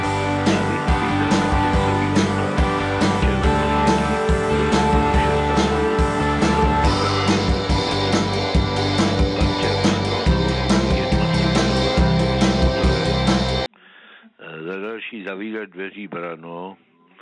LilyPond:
<<
  \new Staff \with { instrumentName = "Tonewheel organ" } { \time 4/4 \key g \major \tempo 4 = 141 <b d' g' b'>1~ | <b d' g' b'>1 | <a d' g' a'>1~ | <a d' g' a'>1 |
<b d' g' b'>1~ | <b d' g' b'>1 | <c' e' g' c''>1~ | <c' e' g' c''>1 | }
  \new Staff \with { instrumentName = "Steel-string acoustic guitar" } { \time 4/4 \key g \major <g d' g' b'>8 <d' g' b'>8 <g d' g' b'>4 <g d' g' b'>8 <d' g' b'>8 <g d' g' b'>8 <d' g' b'>8 | <g d' g' b'>8 <d' g' b'>8 <g d' g' b'>4 <g d' g' b'>8 <d' g' b'>8 <g d' g' b'>8 <d' g' b'>8 | <d g d' g' a'>8 <d' g' a'>8 <d g d' g' a'>4 <g d' g' a'>8 <d' g' a'>8 <d g d' g' a'>8 <d' g' a'>8 | <d g d' g' a'>8 <d' g' a'>8 <d g d' g' a'>4 <g d' g' a'>8 <d' g' a'>8 <d g d' g' a'>8 <d' g' a'>8 |
<g d' g' b'>8 <d' g' b'>8 <g d' g' b'>4 <g d' g' b'>4 <g d' g' b'>8 <d' g' b'>8 | <g d' g' b'>8 <d' g' b'>8 <g d' g' b'>8 <d' g' b'>8 <g d' g' b'>4 <g d' g' b'>4 | <c e g c' e' c''>8 <g c' e' c''>8 <g c' e' c''>4 <c e g c' e' c''>4 <g c' e' c''>4 | <c e g c' e' c''>8 <g c' e' c''>8 <g c' e' c''>8 <g c' e' c''>8 <c e g c' e' c''>4 <g c' e' c''>4 | }
  \new Staff \with { instrumentName = "Overdriven electric guitar" } { \time 4/4 \key g \major <g, d g b d' g'>2 <g, d g b d' g'>8 <g, d g b d' g'>4 <g, d g b d' g'>8~ | <g, d g b d' g'>2 <g, d g b d' g'>8 <g, d g b d' g'>4 r8 | <d g d' a'>2~ <d g d' a'>8 <d g d' a'>8 <d g d' a'>4 | <d g d' a'>2~ <d g d' a'>8 <d g d' a'>8 <d g d' a'>4 |
r1 | r1 | r1 | r1 | }
  \new Staff \with { instrumentName = "Fingered electric bass" } { \clef bass \time 4/4 \key g \major g,,2 r8 g,,8 g,,8 g,,8 | g,,2 r8 g,,8 g,,8 c,8 | d,2 r8 d,8 d,8 d,8 | d,2 r8 d,8 d,8 d,8 |
g,,2 g,,16 r16 g,,4. | g,,2 g,,16 r16 g,,4. | c,2 c,16 r16 c,4. | c,2 c,16 r16 c,4. | }
  \new DrumStaff \with { instrumentName = "Drums" } \drummode { \time 4/4 hho4 <hho sn>4 <hho bd>4 <hho sn>8 bd8 | <hho bd>4 <hho sn>4 <hho bd>4 <hho sn>8 bd8 | <hho bd>4 <hho sn>4 <hho bd>4 <hho sn>8 bd8 | <hho bd>4 <hho sn>4 <hho bd>4 <hho sn>8 bd8 |
<cymc bd>8 cymc8 <cymc sn>8 <cymc bd>8 <cymc bd>8 cymc8 <cymc sn>8 cymc8 | <cymc bd>8 cymc8 <cymc sn>8 <cymc bd>8 <cymc bd>8 cymc8 <cymc sn>8 cymc8 | <cymc bd>8 cymc8 <cymc sn>8 <cymc bd>8 <cymc bd>8 cymc8 <cymc sn>8 cymc8 | <cymc bd>8 cymc8 <cymc sn>8 <cymc bd>8 <cymc bd>8 cymc8 <cymc sn>8 cymc8 | }
>>